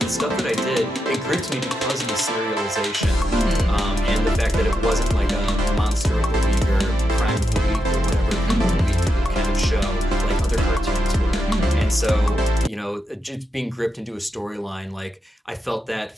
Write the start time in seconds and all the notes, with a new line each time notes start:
0.01 A1 G3 C4 E4 A4 C5, kick, snare, closed hi-hat
0.20 snare, closed hi-hat, high woodblock
0.30 A1 G3 C4 E4 A4 C5
0.39 kick, snare, closed hi-hat
0.49 closed hi-hat
0.54 A4, closed hi-hat
0.58 A1 G3 C4 E4 C5, snare, closed hi-hat
0.76 A1 G3 C4 E4 A4 D5, kick, snare, closed hi-hat
0.96 snare, closed hi-hat
1.06 A1 G3 C4 E4 A4 C5
1.14 kick, snare, closed hi-hat
1.25 A2 G3 C4 E4 A4 C5
1.33 snare, closed hi-hat
1.38 closed hi-hat
1.44 closed hi-hat
1.48 closed hi-hat
1.52 F1 F3 C4 E4 A4 C5, kick, snare, closed hi-hat
1.62 snare
1.71 snare, closed hi-hat, high woodblock
1.81 F1 F3 C4 E4 A4 C5, snare
1.90 kick, snare, closed hi-hat
2.00 snare, closed hi-hat
2.04 closed hi-hat
2.08 F1 F3 C4 E4 A4 C5, snare, closed hi-hat
2.19 snare
2.27 F3 C4 E4 A4 D5
2.57 F3 C4 E4 A4 C5
2.75 F3 C4 E4 A4 C5
2.84 snare
2.95 snare
3.03 D1 G3 D4 E4 F4 C5, kick, closed hi-hat, crash
3.22 closed hi-hat, high woodblock
3.32 D1 G3 D4 E4 F4 C5
3.41 closed hi-hat
3.51 closed hi-hat
3.55 closed hi-hat
3.59 D1 G3 D4 E4 F4 C5, kick, closed hi-hat
3.78 D1 G3 D4 E4 F4 D5, snare, closed hi-hat
3.97 closed hi-hat
4.08 D1 G3 D4 E4 F4 C5
4.16 closed hi-hat
4.27 D1 G3 D4 E4 F4 A4
4.35 kick, closed hi-hat
4.40 closed hi-hat
4.45 closed hi-hat
4.50 closed hi-hat
4.54 D1 G3 D4 E4 F4 C5, kick, closed hi-hat
4.73 closed hi-hat, high woodblock
4.83 D1 G3 D4 E4 F4 C5
4.92 closed hi-hat
5.02 closed hi-hat
5.06 closed hi-hat
5.10 D1 G3 D4 E4 F4 C5, kick, closed hi-hat
5.29 D1 G3 D4 E4 F4 D5, snare, closed hi-hat
5.48 snare, closed hi-hat, high woodblock
5.58 D1 G3 D4 E4 F4 C5
5.67 closed hi-hat
5.77 D1 G3 D4 E4 F4 A4, kick
5.86 closed hi-hat
5.91 closed hi-hat
5.96 closed hi-hat
6.01 closed hi-hat
6.05 A1 G3 C4 E4 A4 C5, kick, closed hi-hat
6.24 closed hi-hat, high woodblock
6.34 A1 G3 C4 E4 A4 C5
6.43 closed hi-hat
6.53 closed hi-hat
6.57 closed hi-hat
6.61 A1 G3 C4 E4 A4 C5, kick, closed hi-hat
6.80 A1 G3 C4 E4 A4 D5, snare, closed hi-hat
6.99 closed hi-hat
7.10 A1 G3 C4 E4 A4 C5
7.18 closed hi-hat
7.28 A2 G3 C4 E4 A4 C5
7.37 kick, closed hi-hat
7.42 closed hi-hat
7.48 closed hi-hat
7.52 closed hi-hat
7.56 F1 F3 C4 E4 A4 C5, kick, closed hi-hat
7.75 closed hi-hat, high woodblock
7.85 F1 F3 C4 E4 A4 C5
7.94 closed hi-hat
8.04 closed hi-hat
8.08 closed hi-hat
8.12 F1 F3 C4 E4 A4 C5, kick, closed hi-hat
8.31 F1 F3 C4 E4 A4 D5, snare, closed hi-hat
8.50 snare, closed hi-hat, high woodblock
8.60 F1 F3 C4 E4 A4 D5
8.69 closed hi-hat
8.79 F2 F3 C4 E4 A4 C5, kick
8.88 closed hi-hat
8.93 closed hi-hat
8.98 closed hi-hat
9.02 closed hi-hat
9.07 D1 G3 D4 E4 F4 C5, kick, closed hi-hat
9.26 closed hi-hat, high woodblock
9.36 D1 G3 D4 E4 F4 C5
9.45 closed hi-hat
9.55 closed hi-hat
9.59 E4 F4, closed hi-hat
9.63 D1 G3 D4 C5, kick, closed hi-hat
9.82 D1 G3 D4 E4 F4 D5, snare, closed hi-hat
10.01 closed hi-hat
10.11 D1 G3 D4 E4 F4 C5
10.20 closed hi-hat
10.30 D1 G3 D4 E4 F4 A4
10.39 kick, closed hi-hat
10.44 closed hi-hat
10.49 closed hi-hat
10.54 closed hi-hat
10.58 D1 G3 D4 E4 F4 C5, kick, closed hi-hat
10.77 closed hi-hat, high woodblock
10.87 D1 G3 D4 E4 F4 C5
10.96 closed hi-hat
11.06 closed hi-hat
11.10 D1, kick, closed hi-hat
11.14 G3 D4 E4 F4 C5, closed hi-hat
11.33 D1 G3 D4 E4 F4 D5, snare, closed hi-hat
11.52 snare, closed hi-hat, high woodblock
11.62 D2 G3 D4 E4 F4 C5
11.71 closed hi-hat
11.81 D1 G3 D4 E4 F4 A4, kick
11.90 closed hi-hat
11.95 closed hi-hat
12.00 closed hi-hat
12.05 closed hi-hat
12.09 A1 G3 C4 E4 A4 C5, kick, closed hi-hat
12.28 closed hi-hat, high woodblock
12.38 A1 G3 C4 E4 A4 C5
12.46 closed hi-hat
12.57 closed hi-hat
12.61 closed hi-hat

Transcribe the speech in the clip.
the stuff that I did, it gripped me because of the serialization. hmm Um, and the fact that it wasn't like a monster of the week or crime of the week or whatever kind of of the Mhm. week uh, kind of show like other cartoons were. hmm And so, you know, just being gripped into a storyline, like I felt that